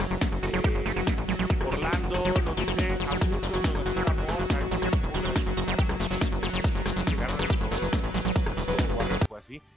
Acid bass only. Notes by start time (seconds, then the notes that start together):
0.11 F#3
0.21 F#3
0.43 F#4
0.54 F#3
0.64 G4
0.86 A3
0.96 F#3
1.07 F#3
1.29 F#3
1.39 F#3
1.50 F#3
1.71 G3
1.82 F#3
1.93 F#3
2.14 F#4
2.25 F#3
2.36 G4
2.57 A3
2.68 F#3
2.79 F#3
3.00 F#3
3.11 F#3
3.21 F#3
3.43 G3
3.54 F#3
3.64 F#3
3.86 F#4
3.96 F#3
4.07 G4
4.29 A3
4.39 F#3
4.50 F#3
4.71 F#3
4.82 F#3
4.93 F#3
5.14 G3
5.25 F#3
5.36 F#3
5.57 F#4
5.68 F#3
5.79 G4
6.00 A3
6.11 F#3
6.21 F#3
6.43 F#3
6.54 F#3
6.64 F#3
6.86 G3
6.96 F#3
7.07 E3
7.29 F#4
7.39 F#3
7.50 G4
7.71 A3
7.82 F#3
7.93 F#3
8.14 F#3
8.25 F#3
8.36 F#3
8.57 G3
8.68 F#3
8.79 E3
9.00 F#4
9.11 F#3
9.21 G4